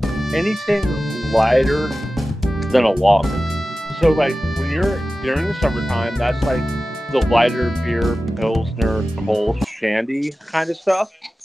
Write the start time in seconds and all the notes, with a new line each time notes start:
Already playing: C2
0.02 B2 E3 A3 D4 F#4 D5, kick, snare, closed hi-hat, high conga
0.17 D2, low conga
0.30 closed hi-hat, low conga
0.56 closed hi-hat
0.70 low conga
0.83 B2 D3 E3 A3 D4 A4 C5, kick, closed hi-hat, high conga, low conga
0.97 D3, low conga
1.10 closed hi-hat, low conga
1.23 D2, low conga
1.37 D2, closed hi-hat, low conga
1.51 low conga
1.63 B2 E3 A3 D4 F#4 C5, kick, snare, high conga, low conga
1.77 high tom
1.91 snare
2.03 muted fingered electric bass stroke, mid tom, low conga
2.17 D2, snare
2.29 floor tom, low conga
2.43 E2 B2 E3 G3 A3 D4 G4, kick, closed hi-hat, high conga
2.70 G2, closed hi-hat
2.83 muted fingered electric bass stroke
2.97 D2, closed hi-hat, low conga
3.11 low conga
3.22 B2 E3 A3 D4 F#4 E5, kick, snare, closed hi-hat, high conga
3.37 E2, low conga
3.50 closed hi-hat, low conga
3.77 closed hi-hat
3.90 low conga
4.03 B2 E3 A3 D4 G4 D5, kick, closed hi-hat, high conga
4.16 E3
4.29 closed hi-hat
4.43 E2
4.56 E2, closed hi-hat, low conga
4.69 low conga
4.82 B2 E3 A3 D4 G4, kick, snare, closed hi-hat, high conga
4.96 low conga
5.09 closed hi-hat, low conga
5.23 muted fingered electric bass stroke
5.35 E2 B4, closed hi-hat
5.50 low conga
5.62 D2 B2 D3 E3 F#3 A3 D4 E4 F#4, kick, closed hi-hat, high conga
5.89 F#2, closed hi-hat
6.03 muted fingered electric bass stroke
6.15 C2 A4, closed hi-hat, low conga
6.29 low conga
6.42 B2 E3 A3 D4 F#4 A4, kick, snare, closed hi-hat, high conga
6.55 D2, low conga
6.68 closed hi-hat, low conga
6.95 closed hi-hat
7.09 low conga
7.21 E2 B2 E3 G3 A3 B3 D4 E4 F#4, kick, closed hi-hat, high conga, low conga
7.35 E3
7.49 closed hi-hat, low conga
7.62 E2
7.75 E2, closed hi-hat
7.89 low conga
8.02 B2 E3 A3 D4 F#4, kick, snare, high conga
8.15 low conga
8.28 high tom
8.42 muted fingered electric bass stroke, mid tom
8.55 E2, mid tom
8.68 low conga
8.81 E2 B2 E3 A3 D4 G4, kick, crash, high conga
9.08 closed hi-hat
9.21 G2
9.35 B4, closed hi-hat
9.47 B1, low conga
9.61 B2 E3, closed hi-hat, high conga